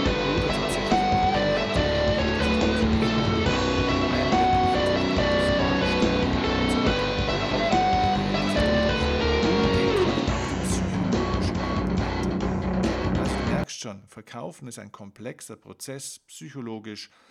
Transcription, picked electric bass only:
X:1
M:4/4
L:1/8
Q:1/4=141
K:Bm
V:1 name="Picked electric bass" clef=bass
G,,,2 G,,, G,,, G,,, G,,, G,,,2 | D,,,2 D,,, D,,, D,,, D,,, ^A,,,2 | B,,,,2 B,,,, B,,,, B,,,, B,,,, B,,,,2 | B,,,,2 B,,,, B,,,, B,,,, B,,,, B,,,,2 |
G,,,2 G,,, G,,, G,,, G,,, G,,,2 | D,,,2 D,,, D,,, F,,, F,,, F,,,2 | B,,,, B,,,, B,,,, A,,, B,,,,2 B,,,, B,,,, | B,,,,2 B,,,, B,,,, B,,,, B,,,, =C,,, ^A,,, |]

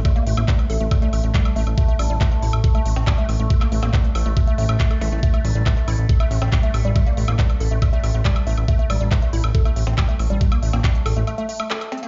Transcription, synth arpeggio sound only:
X:1
M:4/4
L:1/16
Q:1/4=139
K:Aphr
V:1 name="Synth arpeggio sound"
A, B, A, B, G, z A A, A, A, A, A, G, z A, z | A, A, G, G, A, A, E z A A, A, z G, A, z A, | A, B, A, B, G, z A A, A, A, A, A, A, A A, z | A, A, G, G, A, A, E z A A, A, z G, A, z G, |
A, B, A, B, G, z A A, A, A, A, A, G, z A, z | A, A, G, G, A, A, E z A A, A, z G, A, z G, | A, B, A, B, G, z A A, A, A, A, A, A z C B, |]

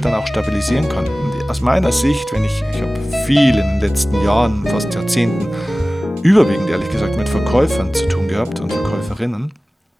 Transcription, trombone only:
X:1
M:3/4
L:1/8
Q:"Swing" 1/4=157
K:Dblyd
V:1 name="Trombone" clef=bass
z6 | z6 | z6 | z3 E,2 z |
A, F,3 E, D,- | D,2 z E,3 | F, A,2 z F, D,- | D,2 z E,2 z |]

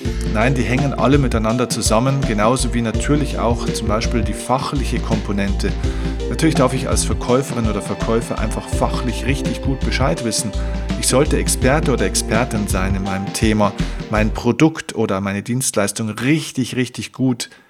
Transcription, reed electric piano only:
X:1
M:4/4
L:1/16
Q:"Swing 16ths" 1/4=83
K:Gdor
V:1 name="Reed electric piano"
[B,FA]3 [B,FG]12- [B,FG] | [B,FA]3 [B,FG]12- [B,FG] | [CEG]3 [E,CG]12- [E,CG] | [CEG]3 [CEG]8- [CEG]2 [CEG]3 |
[B,FA]3 [B,FG]12- [B,FG] |]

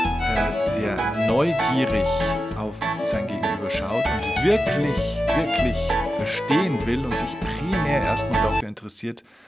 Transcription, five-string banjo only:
X:1
M:4/4
L:1/8
Q:1/4=195
K:A
V:1 name="Five-string banjo"
[B,E] E B, E E E E E | A, E A E C A E C | z8 | z8 |
z8 | z8 | A, C E A A, E A E |]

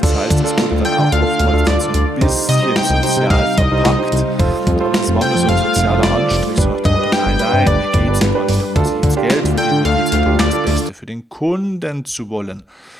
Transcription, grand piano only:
X:1
M:4/4
L:1/16
Q:1/4=110
K:Dphr
V:1 name="Grand piano"
[DFA]3 [DFA]3 [DFA]2 [DFA]3 [DFA]2 [DFA]3 | [EGc]3 [EGc]3 [EGc]2 [EGe]3 [EGc]2 [EGc]3 | [FAc]3 [FAc]3 [FAc]2 [FAc]3 [FAc]2 [FAc]3 | [DG=B]3 [DGB]3 [DGB]2 [DGB]3 [DGB]2 [DGB]3 |
[DFA]3 [DFG]3 [DFA]2 [DFA]3 [DFG]2 [DFA]3 |]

